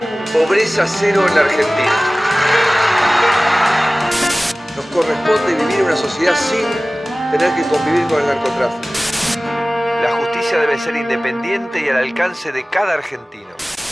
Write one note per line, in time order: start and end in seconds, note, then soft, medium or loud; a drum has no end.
0.00 0.25 C2 medium
0.00 0.77 A3 medium
0.00 0.23 C4 medium
0.26 0.59 D2 medium
0.26 kick soft
0.26 hi-hat pedal medium
0.26 ride medium
0.38 snare soft
0.47 snare soft
0.47 ride soft
0.60 0.93 E2 medium
0.60 kick soft
0.60 ride medium
0.92 1.27 F2 medium
0.92 1.66 G3 medium
0.92 kick soft
0.92 ride medium
1.15 1.32 D4 medium
1.15 kick medium
1.15 ride soft
1.28 1.61 G2 medium
1.28 1.50 F4 medium
1.28 kick soft
1.28 hi-hat pedal soft
1.28 ride medium
1.49 1.67 D#4 medium
1.49 ride soft
1.62 1.95 A2 medium
1.62 1.85 E4 medium
1.62 kick soft
1.62 hi-hat pedal medium
1.62 ride medium
1.84 2.00 G4 loud
1.84 ride soft
1.94 2.29 D3 medium
1.94 2.93 A3 medium
1.94 kick soft
1.94 ride medium
1.99 2.20 F#4 medium
2.19 2.35 G4 medium
2.30 2.63 C3 medium
2.30 2.52 A4 medium
2.30 kick soft
2.30 hi-hat pedal medium
2.30 ride medium
2.51 2.69 A#4 loud
2.51 kick medium
2.64 2.97 A2 medium
2.64 2.89 A4 medium
2.64 kick soft
2.64 ride medium
2.88 3.03 F#4 medium
2.98 3.31 G2 medium
2.98 4.85 A#3 medium
2.98 kick soft
2.98 ride medium
3.02 3.21 F4 medium
3.22 3.29 A#4 medium
3.32 3.65 F2 medium
3.32 kick soft
3.32 hi-hat pedal medium
3.32 ride medium
3.66 3.99 D#2 medium
3.66 4.03 G4 medium
3.66 kick soft
3.66 hi-hat pedal medium
3.66 ride medium
4.00 4.33 D2 medium
4.00 4.22 F4 medium
4.00 kick soft
4.00 ride medium
4.22 4.30 F4 medium
4.22 snare medium
4.34 4.54 A#1 medium
4.34 kick soft
4.34 hi-hat pedal medium
4.34 ride medium
4.55 muted upright bass stroke soft
4.55 kick soft
4.55 ride soft
4.68 5.01 D2 medium
4.68 kick soft
4.68 ride medium
4.79 snare soft
4.91 snare soft
5.02 5.35 D#2 medium
5.02 5.70 A#3 medium
5.02 kick soft
5.02 ride medium
5.25 5.39 D#4 medium
5.36 5.69 A#2 medium
5.36 5.58 C4 medium
5.36 kick soft
5.36 hi-hat pedal medium
5.36 ride medium
5.58 5.73 A#3 medium
5.58 snare medium
5.69 5.90 A2 medium
5.69 6.05 A3 medium
5.69 6.02 C4 medium
5.69 kick soft
5.69 hi-hat pedal medium
5.69 ride medium
5.91 muted upright bass stroke soft
5.91 snare soft
5.91 ride soft
6.00 6.73 A3 medium
6.00 6.05 A#3 medium
6.00 ride medium
6.04 6.37 G2 medium
6.04 kick soft
6.26 6.42 D4 loud
6.38 6.58 F2 medium
6.38 6.60 C4 medium
6.38 kick soft
6.38 hi-hat pedal soft
6.38 ride medium
6.50 snare soft
6.59 6.77 A#3 medium
6.59 muted upright bass stroke soft
6.59 snare soft
6.59 ride soft
6.71 7.05 D2 medium
6.71 7.04 D4 loud
6.71 kick soft
6.71 ride medium
6.75 7.07 A3 medium
6.93 kick medium
7.05 7.39 D#2 medium
7.05 7.70 C4 medium
7.05 kick soft
7.05 ride medium
7.40 7.73 C2 medium
7.40 kick soft
7.40 hi-hat pedal soft
7.40 ride medium
7.62 snare medium
7.74 8.08 A1 medium
7.74 8.11 C4 medium
7.74 kick soft
7.74 hi-hat pedal medium
7.74 ride medium
7.96 ride soft
8.09 8.30 G1 medium
8.09 8.76 A#3 medium
8.09 kick soft
8.09 ride medium
8.33 muted upright bass stroke soft
8.46 8.67 A#1 medium
8.46 kick soft
8.46 ride medium
8.69 muted upright bass stroke soft
8.76 8.85 A#3 soft
8.83 9.21 D2 medium
8.83 9.21 A3 medium
8.83 kick soft
8.83 hi-hat pedal medium
8.83 ride medium
9.07 ride soft
9.22 12.35 G1 medium
9.22 12.35 A#3 medium
9.22 kick medium
9.22 crash medium
9.47 cymbal swell soft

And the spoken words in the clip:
pobreza cero en la Argentina. Nos corresponde vivir en una sociedad sin tener que convivir con el narcotráfico. La justicia debe ser independiente y al alcance de cada argentino.